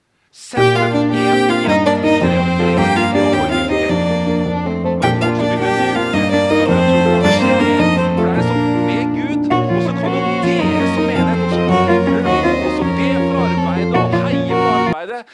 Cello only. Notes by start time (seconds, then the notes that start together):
0.57 G4
0.75 F4
0.94 D4
1.12 G4
1.49 F4
1.68 D#4
1.86 D4
2.04 D#4
2.22 C4
2.78 G4
2.96 F4
3.14 D4
3.32 G4
3.51 F4
3.69 D#4
3.89 D4
5.03 G4
5.22 F4
5.41 D4
5.59 G4
5.96 F4
6.14 D#4
6.33 D4
6.51 D#4
6.68 C4
7.24 D4
7.42 C4
7.60 A#3
7.79 D#4
7.98 C4
8.18 A3
8.36 A#3
9.51 F#4
9.70 F4
9.88 C#4
10.06 F#4
10.43 F4
10.60 D#4
10.79 C#4
10.98 D#4
11.16 C4
11.70 F#4
11.88 F4
12.07 C#4
12.25 F#4
12.44 F4
12.62 D#4
12.81 C#4
13.94 F#4
14.13 F4
14.31 C#4
14.49 F#4
14.86 F4